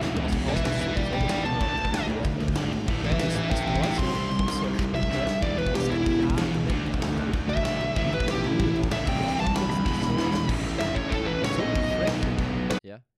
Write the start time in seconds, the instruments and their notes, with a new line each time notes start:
Already playing: distorted electric guitar E3 G#3 B3 E4
0.00 picked electric bass E1, overdriven electric guitar E2 B2 E3, snare
0.15 picked electric bass E1, overdriven electric guitar E2 B2 E3, distorted electric guitar E3 G#3 B3 E4, floor tom
0.33 picked electric bass E1, overdriven electric guitar E2 B2 E3, kick, crash
0.48 picked electric bass E1, overdriven electric guitar E2 B2, lead electric guitar B4 E5, crash
0.57 kick
0.64 picked electric bass E1, overdriven electric guitar E2 B2, lead electric guitar B4 E5, snare, crash
0.79 picked electric bass E1, overdriven electric guitar E2 B2, lead electric guitar B4 E5, crash
0.95 picked electric bass E1, overdriven electric guitar E2 B2, lead electric guitar D5 G5, kick, crash
1.11 picked electric bass E1, overdriven electric guitar E2 B2, lead electric guitar D5 G5, crash
1.21 kick
1.27 picked electric bass E1, overdriven electric guitar E2 B2 E3, lead electric guitar D5 G5, snare, crash
1.43 picked electric bass C#2, overdriven electric guitar E2 B2, lead electric guitar A5, crash
1.59 picked electric bass D2, overdriven electric guitar D3 A3 D4, kick, crash
1.76 picked electric bass D2, overdriven electric guitar D3 A3, crash
1.85 kick
1.92 picked electric bass D2, overdriven electric guitar D3 A3, snare, crash
2.07 picked electric bass D2, overdriven electric guitar D3 A3, crash
2.23 picked electric bass D2, overdriven electric guitar D3 A3, kick, crash
2.40 picked electric bass D2, overdriven electric guitar D3 A3, crash
2.48 kick
2.55 picked electric bass G#1, overdriven electric guitar D3 A3 D4, snare, crash
2.71 overdriven electric guitar D3 A3, crash
2.87 picked electric bass A1, overdriven electric guitar A2 E3 A3, kick, crash
3.04 picked electric bass A1, overdriven electric guitar A2 E3, lead electric guitar B4 E5, crash
3.12 kick
3.19 picked electric bass A1, overdriven electric guitar A2 E3, lead electric guitar B4 E5, snare, crash
3.35 picked electric bass A1, overdriven electric guitar A2 E3, lead electric guitar B4 E5, crash
3.50 picked electric bass A1, overdriven electric guitar A2 E3, lead electric guitar E5 G5, kick, crash
3.66 picked electric bass A1, overdriven electric guitar A2 E3, lead electric guitar E5 G5, crash
3.76 kick
3.82 picked electric bass A1, overdriven electric guitar A2 E3 A3, lead electric guitar E5 G5, snare, crash
3.98 picked electric bass C2, overdriven electric guitar C3 G3 C4, lead electric guitar C6, kick, crash
4.14 picked electric bass C2, overdriven electric guitar C3 G3 C4, crash
4.30 picked electric bass C2, overdriven electric guitar C3 G3, crash
4.39 kick
4.46 picked electric bass C2, overdriven electric guitar C3 G3, snare, crash
4.62 picked electric bass C2, overdriven electric guitar C3 G3, crash
4.78 picked electric bass C2, overdriven electric guitar C3 G3, kick, crash
4.93 picked electric bass C2, overdriven electric guitar C3 G3, lead electric guitar E5, crash
5.03 kick
5.10 picked electric bass C2, overdriven electric guitar C3 G3 C4, snare
5.27 overdriven electric guitar C3 G3, snare
5.40 picked electric bass E1, overdriven electric guitar E2 B2 E3, distorted electric guitar E3 G#3 B3 E4, lead electric guitar D5, kick, crash
5.58 picked electric bass E1, overdriven electric guitar E2 B2, lead electric guitar B4, crash
5.67 kick
5.74 picked electric bass E1, overdriven electric guitar E2 B2, lead electric guitar G4, snare, crash
5.89 picked electric bass E1, overdriven electric guitar E2 B2, lead electric guitar E4, crash
6.06 picked electric bass E1, overdriven electric guitar E2 B2, kick, crash
6.21 picked electric bass E1, overdriven electric guitar E2 B2, crash
6.30 kick
6.37 picked electric bass E1, overdriven electric guitar E2 B2 E3, snare, crash
6.53 picked electric bass C#2, overdriven electric guitar E2 B2, crash
6.67 picked electric bass D2, distorted electric guitar D3 A3 D4 F#4, overdriven electric guitar D3 A3 D4, kick, crash
6.85 picked electric bass D2, overdriven electric guitar D3 A3, crash
6.94 kick
7.00 picked electric bass D2, overdriven electric guitar D3 A3, snare, crash
7.16 picked electric bass D2, overdriven electric guitar D3 A3, crash
7.32 picked electric bass D2, overdriven electric guitar D3 A3, kick, crash
7.47 picked electric bass D2, overdriven electric guitar D3 A3, lead electric guitar E5, crash
7.57 kick
7.63 picked electric bass B1, overdriven electric guitar D3 A3 D4, snare, crash
7.80 overdriven electric guitar D3 A3, crash
7.95 picked electric bass A1, distorted electric guitar A2 E3 A3 C#4 E4, overdriven electric guitar A2 E3 A3, lead electric guitar E5, kick, crash
8.11 picked electric bass A1, overdriven electric guitar A2 E3, lead electric guitar B4, crash
8.20 kick
8.26 picked electric bass A1, overdriven electric guitar A2 E3, snare, crash
8.30 lead electric guitar G4
8.44 picked electric bass A1, overdriven electric guitar A2 E3, lead electric guitar E4, crash
8.59 picked electric bass A1, overdriven electric guitar A2 E3, kick, crash
8.74 picked electric bass A1, overdriven electric guitar A2 E3, crash
8.84 kick
8.90 picked electric bass C#2, overdriven electric guitar A2 E3 A3, lead electric guitar E5, snare, crash
9.05 picked electric bass C2, overdriven electric guitar C3 G3 C4, distorted electric guitar C3 E3 G3 C4, lead electric guitar G5, kick, crash
9.10 distorted electric guitar E4
9.20 picked electric bass C2, overdriven electric guitar C3 G3 C4, crash
9.38 picked electric bass C2, overdriven electric guitar C3 G3, lead electric guitar A5, crash
9.47 kick
9.53 picked electric bass C2, overdriven electric guitar C3 G3, lead electric guitar B5, snare, crash
9.69 picked electric bass D2, overdriven electric guitar C3 G3, lead electric guitar B5, crash
9.84 picked electric bass E1, overdriven electric guitar E2 B2 E3, distorted electric guitar E3 G#3 B3 E4, kick, snare
10.00 picked electric bass E1, overdriven electric guitar E2 B2, snare
10.17 picked electric bass E1, overdriven electric guitar E2 B2 E3, snare
10.33 overdriven electric guitar E2 B2, snare
10.47 picked electric bass A1, distorted electric guitar A2 E3 A3 C#4 E4, overdriven electric guitar A2 E3 A3, kick, crash
10.63 picked electric bass A1
10.79 picked electric bass F#1, overdriven electric guitar A2 E3 A3, lead electric guitar E5, snare, crash
10.95 picked electric bass A1, overdriven electric guitar A2 E3 A3, lead electric guitar C#5, kick
11.10 overdriven electric guitar A2 E3 A3, picked electric bass A2, lead electric guitar A4, kick, crash
11.26 picked electric bass A1, lead electric guitar B4
11.41 picked electric bass C#2, overdriven electric guitar A2 E3 A3, lead electric guitar C#5, snare, crash
11.58 picked electric bass A#1, overdriven electric guitar A2 E3 A3, distorted electric guitar A2 E3 A3 C#4 E4, lead electric guitar D#5
11.72 picked electric bass B1, distorted electric guitar B2 D#3 F#3 B3, overdriven electric guitar B2 F#3 B3, kick, crash
11.77 distorted electric guitar D#4
11.91 picked electric bass B1
12.06 picked electric bass B1, overdriven electric guitar B2 F#3 B3, snare, crash
12.22 overdriven electric guitar B2 F#3 B3, kick
12.38 picked electric bass B1, overdriven electric guitar B2 F#3 B3, kick, crash
12.54 picked electric bass B1
12.69 picked electric bass B1, overdriven electric guitar B2 F#3 B3, lead electric guitar B4, snare, crash